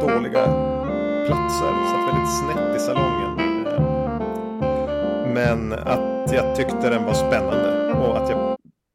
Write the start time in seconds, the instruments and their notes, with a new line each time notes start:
0.05 grand piano G3 A3 A#3 C4 F4, tenor saxophone A#3
0.35 tenor saxophone C4
0.46 grand piano D2 D3
0.84 grand piano G3 A3 A#3 C4 F4, tenor saxophone C#4
0.89 tenor saxophone D4
1.29 grand piano D2, tenor saxophone F4
1.70 grand piano G3 A3 A#3 C4 F4
2.12 grand piano D2
2.54 grand piano G3 A3 A#3 C4 F4, tenor saxophone D4
2.95 grand piano D2 D3, tenor saxophone F4
3.36 grand piano G3 A3 A#3 C4 F4, tenor saxophone E4
3.65 tenor saxophone D4
3.78 grand piano D2 D3, tenor saxophone C4
4.06 tenor saxophone A#3
4.18 grand piano G3 A3 A#3 C4 F4, tenor saxophone A3
4.61 grand piano D2 D3, tenor saxophone C4
4.87 tenor saxophone D4
5.01 grand piano G3 A3 A#3 C4 F4
5.44 grand piano D2
5.85 grand piano G3 A3 A#3 C4 F4, tenor saxophone C4
6.26 grand piano D2, tenor saxophone C4
6.67 grand piano G3 A3 A#3 C4 F4, tenor saxophone A#3
7.10 grand piano D2, tenor saxophone C4
7.51 grand piano G3 A3 A#3 C4 F4, tenor saxophone D4
7.88 tenor saxophone A#3 C4
7.93 grand piano D2
8.35 grand piano G3 A3 A#3 C4 F4